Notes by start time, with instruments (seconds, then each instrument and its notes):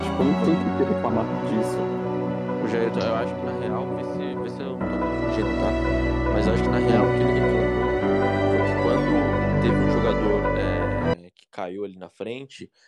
Already playing: cello section E2, grand piano E2 G4, viola section G3 C#4, bassoon G3, clarinet C#4, violin section E4 C#5 F#5
0.00 grand piano G3
0.21 grand piano F#2, cello section F#2, viola section F#3 A#3, bassoon F#3, violin section C#4 C#5 E5, clarinet C#4
0.42 grand piano F#3
0.65 grand piano F#4, violin section C#5
0.86 grand piano F#3
1.10 grand piano B1, cello section B2, viola section F#3 B3, bassoon F#3, violin section D4 B4 C#5, clarinet D4
1.32 grand piano F#3
1.56 grand piano F#4
1.78 grand piano F#3
2.02 viola section F#3 B3, bassoon F#3, grand piano D4, clarinet D4, violin section D4 B4
2.27 grand piano F#3
2.48 grand piano B4
2.72 grand piano F#3
2.95 grand piano F#2
3.20 grand piano F#3
3.43 grand piano F#4
3.66 grand piano F#3
3.91 grand piano D4
4.14 grand piano F#3
4.37 grand piano B4
4.61 grand piano F#3
4.80 grand piano B1, tuba B1, double bass section B1, cello section B2, bassoon F#3, viola section B3 D4, french horn section E4, clarinet D5, violin section E5, oboe B5
5.01 grand piano B4
5.22 grand piano D4
5.42 grand piano B4
5.61 grand piano C#5
5.84 grand piano B4
6.05 grand piano D4
6.26 grand piano B4
6.45 grand piano F#2, french horn section F#4, violin section F#5, flute F#5
6.66 grand piano B4
6.85 grand piano D4
7.03 grand piano B4
7.25 grand piano C#5, flute E5
7.43 grand piano B4
7.62 grand piano D4, flute D5
7.83 grand piano B4
8.01 tuba G1, double bass section G1, cello section G2, grand piano G2, french horn section G4, flute E5, violin section G5
8.22 grand piano B4
8.41 grand piano D4
8.60 french horn section A4, grand piano B4, violin section A5
8.77 french horn section B4, grand piano C#5, flute D5, violin section B5
8.89 french horn section D5, violin section D6
8.96 grand piano B4, french horn section C#5, violin section C#6
9.06 french horn section B4, violin section B5
9.14 grand piano D4, french horn section A4, violin section A5
9.20 violin section G5
9.24 french horn section G4
9.30 french horn section F#4, grand piano B4, violin section F#5
9.41 french horn section E4, violin section E5
9.52 grand piano D3, french horn section D4, flute B4, violin section D5
9.69 grand piano B4
9.88 grand piano D4, flute A4
10.07 grand piano B4
10.26 flute B4, grand piano C#5
10.45 grand piano B4
10.63 grand piano D4, flute D5
10.81 grand piano B4
11.01 tuba E1, grand piano E2, cello section E2, bassoon E3, viola section G3 D4, french horn section B4, clarinet D5, oboe G5, violin section B5
11.05 double bass section E1, flute E5